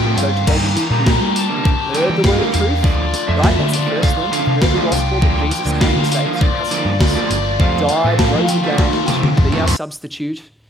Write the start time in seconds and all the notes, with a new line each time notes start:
Already playing: A2 F3 G5
0.01 C3 F3 A3 C4, muted overdriven electric guitar stroke
0.15 G2 F3 A3 C4 F4 F5, open hi-hat
0.30 A3 C4 F4
0.46 G2 D3 G3 A#3 D4 G4 A#5, kick, crash
0.76 muted overdriven electric guitar stroke, open hi-hat
0.90 A#2 D3 G3 A#3 D4
1.04 A#3 D4 G4, kick, snare
1.20 G3
1.34 A#3 D4 G4, open hi-hat
1.38 A5
1.49 D3 G3 A#3 D4, muted overdriven electric guitar stroke
1.63 A#3 D4 G4, kick
1.78 D4 G4
1.92 D3 G3 A#3 D4 G4, open hi-hat
1.97 G5
2.09 E3
2.22 G2 A#3 D4 G4, kick, snare
2.27 F5
2.38 D3 G3 A#3 D4, muted overdriven electric guitar stroke
2.53 E2 A#3 D4 G4 F5, open hi-hat
2.67 D4 G4
2.82 D2 D3 F3 A3 D4 F4 D5, kick
3.13 muted overdriven electric guitar stroke, open hi-hat
3.27 F2 D3 F3 A3 D4 E5
3.41 F3 A3 D4 F4, kick, snare
3.58 D3
3.72 F3 A3 D4 F4 D5, open hi-hat
3.86 D3 F3 A3 D4, muted overdriven electric guitar stroke
4.02 F3 A3 D4 F4 F5, kick
4.17 A3 D4 F4
4.32 D3 F3 A3 D4 F4 F5, open hi-hat
4.47 C3
4.62 D2 F3 A3 D4 F4 F5, kick, snare
4.76 D3 F3 A3 D4, muted overdriven electric guitar stroke
4.92 C2 F3 A3 D4 G5, open hi-hat
4.96 F4
5.08 A3 D4 F4
5.21 D2 D3 F3 A#3 D4, kick
5.25 F4
5.51 muted overdriven electric guitar stroke, open hi-hat
5.66 D2 D3 F3 A#3 D4
5.81 F3 A#3 D4 F4 F5, kick, snare
5.96 D3
6.09 F3 A#3 D4 F4, open hi-hat
6.25 D3 F3 A#3 D4, muted overdriven electric guitar stroke
6.40 F3 A#3 D4 F4 D5, kick
6.55 A#3 D4 F4
6.69 D3 F3 A#3 D4 F4, open hi-hat
6.85 G2
6.99 D2 F3 A#3 D4 F4 D5, kick, snare
7.15 D3 F3 A#3 D4, muted overdriven electric guitar stroke
7.29 G1 F3 A#3 D4 F4, open hi-hat
7.43 A#3 D4 F4
7.59 F2 C3 F3 A3 C4 F4 F5, kick
7.89 muted overdriven electric guitar stroke, open hi-hat
8.04 A2 C3 F3 A3 C4
8.18 A3 C4 F4 A5, kick, snare
8.34 F3
8.48 A3 C4 F4 G5, open hi-hat
8.63 C3 F3 A3 C4, muted overdriven electric guitar stroke, snare
8.78 A3 C4 F4 A5, kick, snare
8.92 C4 F4, snare
9.06 C3 F3 A3 C4 G5, open hi-hat, high tom
9.10 F4
9.23 D3, high tom
9.36 F2 A3 C4 F4 F5, kick, mid tom
9.52 C3 F3 A3 C4, muted overdriven electric guitar stroke, mid tom
9.66 G2 A3 C4 F4, floor tom, open hi-hat